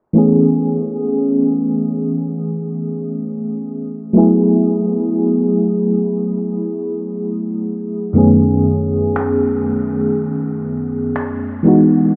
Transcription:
0.13 E3 A3 B3 C#4
0.18 G#4
4.13 F#3 A3 B3 E4
4.18 G#4
8.13 F#2 D#3 A3 B3 C#4
8.18 G#4
9.16 finger snap
11.16 finger snap
11.63 E3 G#3 B3 D#4
11.68 F#4

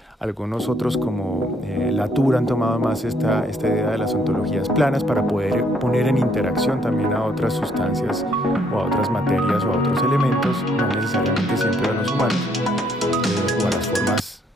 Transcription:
0.59 D#3 B3 D#4 F#4 B4 D#5 F#5, kick
0.83 closed hi-hat
0.94 B3 D#4 F#4 D#5 G#5, closed hi-hat
1.06 kick, closed hi-hat
1.30 closed hi-hat
1.41 B3 D#4 F#4 D#5 G#5, closed hi-hat
1.53 kick, closed hi-hat
1.65 closed hi-hat
1.76 B3 D#4 F#4 D#5 F#5, closed hi-hat
1.88 closed hi-hat
2.00 kick, closed hi-hat
2.12 B3 D#4 F#4 D#5 F#5, closed hi-hat
2.23 closed hi-hat
2.35 closed hi-hat
2.47 B3 D#4 F#4 G#4 D#5 F#5, kick, closed hi-hat
2.70 closed hi-hat
2.82 B3 D#4 F#4 D#5 G#5, closed hi-hat
2.94 kick, closed hi-hat
3.05 closed hi-hat
3.17 closed hi-hat
3.29 B3 D#4 F#4 D#5 G#5, closed hi-hat
3.41 kick, closed hi-hat
3.52 closed hi-hat
3.64 B3 D#4 F#4 D#5 F#5, closed hi-hat
3.76 closed hi-hat
3.87 kick, closed hi-hat
3.99 B3 D#4 F#4 D#5 F#5, closed hi-hat
4.11 closed hi-hat
4.23 closed hi-hat
4.34 G#3 B3 D#4 B4 D#5, kick, closed hi-hat
4.58 closed hi-hat
4.69 G#3 B3 D#4 B4 F#5, closed hi-hat
4.81 kick, closed hi-hat
5.05 closed hi-hat
5.16 G#3 B3 D#4 B4 F#5, closed hi-hat
5.28 kick, closed hi-hat
5.40 closed hi-hat
5.51 G#3 B3 D#4 B4 D#5, closed hi-hat
5.63 closed hi-hat
5.75 kick, closed hi-hat
5.87 G#3 B3 D#4 B4 G#5, closed hi-hat
5.98 closed hi-hat
6.10 closed hi-hat
6.22 G#3 B3 D#4 F#4 B4 D#5, kick, closed hi-hat
6.45 closed hi-hat
6.57 G#3 B3 D#4 B4 F#5, closed hi-hat
6.69 kick, closed hi-hat
6.80 closed hi-hat
6.92 closed hi-hat
7.04 G#3 B3 D#4 B4 F#5, closed hi-hat
7.16 kick, closed hi-hat
7.27 closed hi-hat
7.39 closed hi-hat
7.51 closed hi-hat
7.62 kick, closed hi-hat
7.74 G#3 B3 D#4 B4 F#5, closed hi-hat
7.86 closed hi-hat
7.98 closed hi-hat
8.09 C#3 A#3 C#4 F#4 A#4 C#5 F#5, kick, closed hi-hat
8.33 C#6, closed hi-hat
8.44 A#3 C#4 F#4 C#5 G#5, closed hi-hat
8.56 kick, snare, closed hi-hat
8.80 closed hi-hat
8.91 A#3 C#4 F#4 C#5 G#5 A#5, closed hi-hat
9.03 kick, closed hi-hat
9.15 closed hi-hat
9.27 A#3 C#4 F#4 C#5 F#5, closed hi-hat
9.38 D#6, closed hi-hat
9.50 D#6, kick, snare, closed hi-hat
9.62 A#3 C#4 F#4 C#5 A#5, closed hi-hat
9.73 closed hi-hat
9.85 closed hi-hat
9.97 A#3 C#4 E4 F#4 C#5 F#5 C#6, kick, closed hi-hat
10.20 C#6, closed hi-hat
10.32 A#3 C#4 F#4 C#5 G#5 C#6, closed hi-hat
10.44 kick, snare, closed hi-hat
10.55 closed hi-hat
10.67 closed hi-hat
10.79 A#3 C#4 F#4 C#5 G#5 F#6, closed hi-hat
10.91 F#6, kick, closed hi-hat
11.02 closed hi-hat
11.14 A#3 C#4 F#4 C#5 F#5, closed hi-hat
11.26 closed hi-hat
11.37 kick, snare, closed hi-hat
11.49 A#3 C#4 F#4 C#5 A#5, closed hi-hat
11.61 F#6, closed hi-hat
11.73 closed hi-hat
11.84 B2 G#3 B3 E4 B4 E5, kick, closed hi-hat
12.08 C#6, closed hi-hat
12.19 G#3 B3 E4 B4 F#5, closed hi-hat
12.31 kick, snare, closed hi-hat
12.55 closed hi-hat
12.66 G#3 B3 E4 B4 F#5 B5, closed hi-hat
12.78 kick, closed hi-hat
12.90 closed hi-hat
13.01 G#3 B3 E4 B4 E5, closed hi-hat
13.13 D#6, closed hi-hat
13.25 D#6, kick, snare, closed hi-hat
13.37 G#3 B3 E4 B4 G#5, closed hi-hat
13.48 G#6, closed hi-hat
13.60 closed hi-hat
13.72 G#3 B3 E4 B4 E5, kick, closed hi-hat
13.84 closed hi-hat
13.95 G#6, closed hi-hat
14.07 G#3 B3 E4 B4 F#5, closed hi-hat

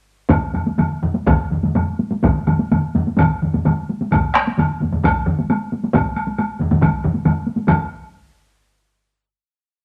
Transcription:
0.29 taiko, taiko low-mid, taiko mid, taiko high, high woodblock
0.54 taiko low-mid, taiko mid, taiko high, high woodblock
0.66 taiko high
0.78 taiko low-mid, taiko mid, taiko high, high woodblock
1.02 taiko low-mid, taiko mid
1.15 taiko high
1.27 taiko, taiko low-mid, taiko mid, taiko high, high woodblock
1.51 taiko low-mid, taiko mid
1.63 taiko low-mid, taiko mid, taiko high
1.75 taiko low-mid, taiko mid, taiko high, high woodblock
1.99 taiko high
2.11 taiko high
2.23 taiko, taiko low-mid, taiko mid, taiko high, high woodblock
2.47 taiko low-mid, taiko mid, taiko high, high woodblock
2.59 taiko high
2.72 taiko low-mid, taiko mid, taiko high, high woodblock
2.95 taiko low-mid, taiko mid, taiko high
3.07 taiko high
3.18 taiko, taiko low-mid, taiko mid, taiko high, high woodblock
3.42 taiko low-mid, taiko mid
3.53 taiko low-mid, taiko mid, taiko high
3.65 taiko low-mid, taiko mid, taiko high, high woodblock
3.89 taiko high
4.01 taiko high
4.11 taiko, taiko low-mid, taiko mid, taiko high, high woodblock
4.34 taiko rim, taiko high, high woodblock
4.47 taiko high
4.58 taiko low-mid, taiko mid, taiko high, high woodblock
4.80 taiko low-mid, taiko mid, taiko high
4.92 taiko low-mid, taiko mid, taiko high
5.04 taiko, taiko low-mid, taiko mid, taiko high, high woodblock
5.26 taiko low-mid, taiko mid
5.39 taiko high
5.50 taiko high, high woodblock
5.72 taiko high
5.84 taiko high
5.93 taiko, taiko low-mid, taiko mid, taiko high, high woodblock
6.16 taiko high, high woodblock
6.27 taiko high
6.38 taiko high, high woodblock
6.59 taiko low-mid, taiko mid, taiko high
6.71 taiko low-mid, taiko mid, taiko high
6.81 taiko, taiko low-mid, taiko mid, taiko high, high woodblock
7.04 taiko low-mid, taiko mid
7.15 taiko high
7.25 taiko low-mid, taiko mid, taiko high, high woodblock
7.47 taiko high
7.57 taiko high
7.68 taiko, taiko low-mid, taiko mid, taiko high, high woodblock

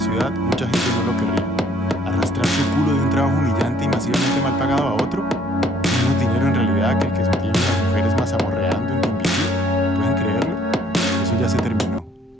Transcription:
Already playing: F#2 F#3 A3 C#4 E4
0.21 kick
0.52 kick
0.74 snare
1.37 kick
1.59 kick
1.91 kick
2.23 kick
2.44 snare
3.61 kick
3.93 kick
4.14 snare
4.78 kick
4.99 C#5, kick
5.31 kick
5.63 kick
5.84 snare
7.01 kick
7.33 kick
7.54 snare
8.18 kick
8.40 kick
8.72 kick
9.03 kick
9.25 snare
10.42 kick
10.74 kick
10.95 snare
11.59 kick
11.80 F#5, kick, closed hi-hat

